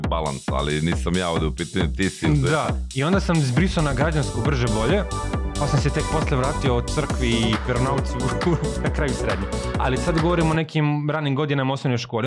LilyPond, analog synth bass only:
\new Staff \with { instrumentName = "Analog synth bass" } { \clef bass \time 4/4 \key b \minor \tempo 4 = 136 r1 | r1 | r16 g,,16 g,,16 g,,16 r8 g,,16 g,,16 r8 g,,16 d,,16 r8 g,,16 g,,16 | r16 g,,16 g,,16 g,,16 r8 g,,16 g,,16 r8 g,,16 g,,16 r8 g,,16 g,,16 |
r16 b,,16 b,,16 b,,16 r8 b,,16 b,,16 r8 b,,16 a,,16 r8 b,,16 b,,16 | r16 b,,16 b,,16 b,,16 r8 b,,16 b,,16 r8 b,,16 a,,16 r8 b,,16 b,,16 | }